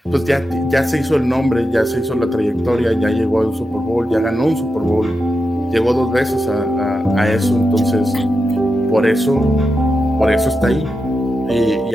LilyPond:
\new Staff \with { instrumentName = "Grand piano" } { \time 6/8 \key d \dorian \tempo 4. = 51 << { r2 g'4 | r2 e'4 | r2 g'4 | r2 g'4 |
r4 e''8 r4 d''8 | } \\ { f,8 c'8 d'8 c'4 c'8 | f,8 c'8 d'8 c'4 c'8 | f,8 c'8 d'8 c'4 c'8 | g,8 b8 c'8 b4 b8 |
d,8 c'8 a'8 c,8 c'8 bes'8 | } >> }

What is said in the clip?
pues ya, ya se hizo el nombre, ya se hizo la trayectoria, ya llegó a Super Bowl, ya ganó un Super Bowl, llegó dos veces a, eso. Entonces, por eso, por eso está ahí. Y,